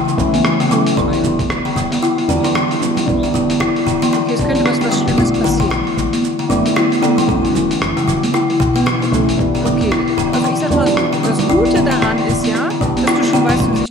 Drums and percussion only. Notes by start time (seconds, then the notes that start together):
0.08 high bongo, cabasa
0.18 kick, low conga, cabasa
0.34 open hi-hat, high conga, cabasa
0.45 cross-stick, cabasa
0.60 open hi-hat, high conga, cabasa
0.72 cabasa
0.86 open hi-hat, cabasa
0.97 kick, cabasa
1.13 open hi-hat, cabasa
1.24 low conga, cabasa
1.39 kick, open hi-hat, high bongo, cabasa
1.50 cross-stick, cabasa
1.66 open hi-hat
1.77 cabasa
1.92 open hi-hat, high conga, cabasa
2.04 cabasa
2.18 open hi-hat, high conga
2.30 cabasa
2.44 open hi-hat, high bongo, cabasa
2.55 cross-stick, cabasa
2.71 open hi-hat, cabasa
2.82 high conga, cabasa
2.97 open hi-hat, low conga, cabasa
3.08 kick, cabasa
3.24 open hi-hat, cabasa
3.34 low conga, cabasa
3.50 open hi-hat, high bongo, cabasa
3.61 cross-stick, cabasa
3.76 open hi-hat, high bongo
3.88 cabasa
4.02 open hi-hat, high conga, cabasa
4.13 cross-stick, cabasa
4.28 open hi-hat, high bongo
4.39 kick, cabasa
4.55 open hi-hat, high conga, cabasa
4.66 cross-stick, cabasa
4.81 open hi-hat, high bongo, high conga, cabasa
4.93 cabasa
5.08 open hi-hat, cabasa
5.18 kick, cabasa
5.34 open hi-hat, cabasa
5.45 low conga, cabasa
5.60 kick, open hi-hat, high bongo, cabasa
5.71 cross-stick, cabasa
5.87 open hi-hat
5.98 cabasa
6.13 open hi-hat, high conga, cabasa
6.25 cabasa
6.39 open hi-hat, high conga
6.51 cabasa
6.66 open hi-hat, high bongo, cabasa
6.77 cross-stick, cabasa
6.92 open hi-hat, cabasa
7.02 high conga, cabasa
7.18 open hi-hat, low conga, cabasa
7.29 kick, cabasa
7.45 open hi-hat, cabasa
7.55 low conga, cabasa
7.70 open hi-hat, high bongo, cabasa
7.82 cross-stick, cabasa
7.97 open hi-hat, high bongo, cabasa
8.09 cabasa
8.23 open hi-hat, high conga, cabasa
8.34 cross-stick, cabasa
8.50 open hi-hat, high bongo
8.60 kick, cabasa
8.75 open hi-hat, high conga, cabasa
8.87 cross-stick, cabasa
9.02 open hi-hat, high bongo, high conga, cabasa
9.14 cabasa
9.29 open hi-hat, cabasa
9.39 kick, cabasa
9.55 open hi-hat, cabasa
9.66 low conga, cabasa
9.81 kick, open hi-hat, high bongo, cabasa
9.92 cross-stick, cabasa
10.08 open hi-hat
10.19 cabasa
10.34 open hi-hat, high conga, cabasa
10.45 cabasa
10.60 open hi-hat, high conga
10.72 cabasa
10.86 open hi-hat, high bongo, cabasa
10.97 cross-stick, cabasa
11.13 open hi-hat, cabasa
11.23 high conga, cabasa
11.39 open hi-hat, low conga, cabasa
11.50 kick, cabasa
11.65 open hi-hat, cabasa
11.76 low conga, cabasa
11.91 open hi-hat, high bongo, cabasa
12.02 cross-stick, cabasa
12.18 open hi-hat, high bongo
12.29 cabasa
12.44 open hi-hat, high conga, cabasa
12.55 cross-stick, cabasa
12.70 open hi-hat, high bongo
12.81 kick, cabasa
12.97 open hi-hat, high conga, cabasa
13.08 cross-stick, cabasa
13.23 open hi-hat, high bongo, high conga, cabasa
13.35 cabasa
13.50 open hi-hat, cabasa
13.60 kick, cabasa
13.76 open hi-hat, cabasa